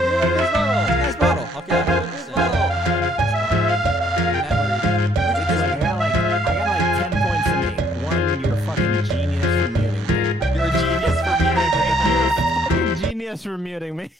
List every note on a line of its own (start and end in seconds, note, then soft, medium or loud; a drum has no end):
0.00 0.42 F2 loud
0.00 0.40 C5 loud
0.22 0.45 F4 medium
0.22 0.46 G#4 medium
0.22 0.46 C5 medium
0.22 high conga medium
0.22 high timbale medium
0.22 short guiro medium
0.38 0.73 E5 loud
0.38 high timbale medium
0.38 short guiro medium
0.54 0.81 G#2 medium
0.54 high conga soft
0.54 high timbale medium
0.54 long guiro medium
0.72 1.02 F5 loud
0.87 1.01 C2 medium
0.87 1.11 F4 medium
0.87 1.12 G#4 medium
0.87 1.12 A#4 medium
0.87 high conga medium
0.87 high timbale medium
0.87 short guiro medium
1.04 high timbale medium
1.04 short guiro medium
1.20 1.33 F2 medium
1.20 1.32 F4 loud
1.20 1.32 G#4 medium
1.20 1.32 C5 medium
1.20 1.32 F5 loud
1.20 1.32 G#5 medium
1.20 high conga loud
1.20 high timbale medium
1.20 long guiro medium
1.70 1.83 F2 medium
1.70 1.81 F4 medium
1.70 1.82 G#4 medium
1.70 1.81 C5 medium
1.70 1.82 C5 medium
1.70 1.81 F5 medium
1.70 1.81 G#5 medium
1.70 high conga medium
1.70 high timbale medium
1.70 long guiro medium
1.86 1.99 F2 medium
1.86 1.98 F4 medium
1.86 1.98 G#4 medium
1.86 1.98 C5 medium
1.86 1.98 F5 medium
1.86 1.98 G#5 medium
1.86 high conga loud
1.86 high timbale medium
1.86 long guiro medium
2.36 2.48 F2 medium
2.36 2.47 F4 medium
2.36 2.47 G#4 medium
2.36 2.47 C5 medium
2.36 2.48 C5 medium
2.36 2.47 F5 medium
2.36 2.48 G#5 medium
2.36 high conga medium
2.36 high timbale loud
2.36 long guiro loud
2.52 3.06 F2 medium
2.52 2.69 G5 loud
2.52 cowbell loud
2.52 high conga soft
2.52 low conga medium
2.52 long guiro medium
2.69 3.00 F5 medium
2.85 3.09 F4 medium
2.85 3.09 G#4 medium
2.85 3.09 C5 medium
2.85 cowbell medium
2.85 high conga medium
2.85 short guiro medium
3.01 3.17 F5 medium
3.01 short guiro medium
3.18 3.45 G#2 medium
3.18 3.34 G#5 loud
3.18 cowbell medium
3.18 high conga soft
3.18 low conga medium
3.18 long guiro medium
3.34 3.68 E5 medium
3.50 3.77 G#2 loud
3.50 3.74 F4 medium
3.50 3.75 G#4 medium
3.50 3.75 C5 medium
3.50 cowbell medium
3.50 high conga medium
3.50 short guiro medium
3.68 3.99 F5 loud
3.68 short guiro medium
3.84 4.37 F2 medium
3.84 cowbell loud
3.84 high conga soft
3.84 low conga medium
3.84 long guiro medium
4.00 4.31 F5 medium
4.16 4.40 F4 medium
4.16 4.40 G#4 medium
4.16 4.40 A#4 medium
4.16 cowbell medium
4.16 high conga medium
4.16 short guiro medium
4.33 4.41 G5 medium
4.33 short guiro medium
4.49 4.76 G#2 medium
4.49 4.96 F5 medium
4.49 cowbell medium
4.49 high conga soft
4.49 low conga medium
4.49 long guiro medium
4.82 5.10 G#2 loud
4.82 5.06 F4 medium
4.82 5.06 G#4 medium
4.82 5.06 C5 medium
4.82 cowbell medium
4.82 high conga medium
4.82 low conga medium
4.82 short guiro medium
4.98 short guiro medium
5.14 5.69 F2 loud
5.14 5.32 G5 loud
5.14 cowbell loud
5.14 high conga soft
5.14 low conga medium
5.14 long guiro medium
5.34 5.65 F5 medium
5.48 5.72 F4 medium
5.48 5.72 G#4 medium
5.48 5.72 C5 medium
5.48 cowbell medium
5.48 high conga medium
5.48 short guiro medium
5.64 5.74 F5 medium
5.64 short guiro medium
5.81 6.08 G#2 medium
5.81 5.91 G#5 medium
5.81 cowbell medium
5.81 high conga soft
5.81 low conga medium
5.81 long guiro medium
6.00 6.33 E5 medium
6.14 6.41 G#2 loud
6.14 6.37 F4 medium
6.14 6.37 G#4 medium
6.14 6.38 C5 medium
6.14 cowbell medium
6.14 high conga medium
6.14 low conga medium
6.14 short guiro medium
6.30 6.65 F5 medium
6.30 short guiro medium
6.46 7.00 F2 medium
6.46 cowbell loud
6.46 high conga soft
6.46 low conga medium
6.46 long guiro medium
6.65 6.98 G#5 medium
6.79 7.02 F4 medium
6.79 7.03 G#4 medium
6.79 7.03 C5 medium
6.79 cowbell medium
6.79 high conga medium
6.79 short guiro medium
6.96 7.05 F5 medium
6.96 short guiro medium
7.12 7.26 G#2 medium
7.12 7.59 G#5 medium
7.12 cowbell medium
7.12 high conga soft
7.12 low conga medium
7.12 long guiro medium
7.29 7.44 G#2 medium
7.45 7.60 G2 medium
7.45 7.69 F4 medium
7.45 7.69 G#4 medium
7.45 7.69 C5 medium
7.45 cowbell medium
7.45 high conga medium
7.45 low conga medium
7.45 short guiro medium
7.61 7.78 F2 medium
7.61 short guiro medium
7.78 8.31 F2 loud
7.78 cowbell loud
7.78 high conga soft
7.78 low conga medium
7.78 long guiro medium
8.11 8.34 F4 medium
8.11 8.34 G#4 medium
8.11 8.34 C5 medium
8.11 cowbell medium
8.11 high conga medium
8.11 short guiro medium
8.27 short guiro medium
8.44 8.71 G#2 medium
8.44 cowbell medium
8.44 high conga soft
8.44 low conga medium
8.44 long guiro medium
8.76 9.03 G#2 loud
8.76 9.00 F4 medium
8.76 9.00 G#4 medium
8.76 9.00 C5 medium
8.76 cowbell medium
8.76 high conga medium
8.76 low conga medium
8.76 short guiro medium
8.93 short guiro medium
9.09 9.62 F2 loud
9.09 cowbell medium
9.09 high conga soft
9.09 long guiro medium
9.42 9.66 F4 medium
9.42 9.66 G#4 medium
9.42 9.66 C5 loud
9.42 cowbell medium
9.42 high conga medium
9.42 short guiro medium
9.58 short guiro medium
9.75 10.02 G#2 medium
9.75 cowbell medium
9.75 high conga soft
9.75 low conga medium
9.75 long guiro medium
10.08 10.35 G#2 loud
10.08 10.32 F4 medium
10.08 10.32 G#4 medium
10.08 10.32 A#4 loud
10.08 cowbell medium
10.08 high conga medium
10.08 low conga medium
10.08 short guiro medium
10.24 short guiro medium
10.41 10.94 C2 loud
10.41 10.48 G5 medium
10.41 cowbell loud
10.41 high conga soft
10.41 long guiro medium
10.58 10.88 E5 medium
10.73 10.97 E4 medium
10.73 10.97 G4 medium
10.73 10.97 C5 medium
10.73 cowbell medium
10.73 high conga medium
10.73 short guiro medium
10.90 11.20 E5 medium
10.90 short guiro medium
11.06 11.33 E2 loud
11.06 cowbell medium
11.06 high conga soft
11.06 low conga medium
11.06 long guiro medium
11.23 11.54 G5 loud
11.38 11.66 E2 loud
11.38 11.63 E4 medium
11.38 11.63 G4 medium
11.38 11.63 C5 medium
11.38 cowbell medium
11.38 high conga medium
11.38 short guiro medium
11.55 12.67 A#5 loud
11.55 short guiro medium
11.72 12.25 C2 loud
11.72 cowbell loud
11.72 high conga soft
11.72 long guiro medium
12.05 12.28 E4 medium
12.05 12.28 G4 medium
12.05 12.28 C5 loud
12.05 cowbell medium
12.05 high conga medium
12.05 short guiro medium
12.21 short guiro medium
12.38 12.64 E2 loud
12.38 cowbell medium
12.38 high conga soft
12.38 low conga medium
12.38 long guiro medium
12.70 12.96 E2 medium
12.70 12.93 E4 medium
12.70 12.93 G4 medium
12.70 12.94 C5 medium
12.70 cowbell medium
12.70 high conga medium
12.70 low conga medium
12.70 low timbale medium
12.70 short guiro medium
12.86 short guiro medium
13.03 13.11 F2 medium
13.03 cowbell loud
13.03 high conga soft
13.03 low conga medium
13.03 long guiro medium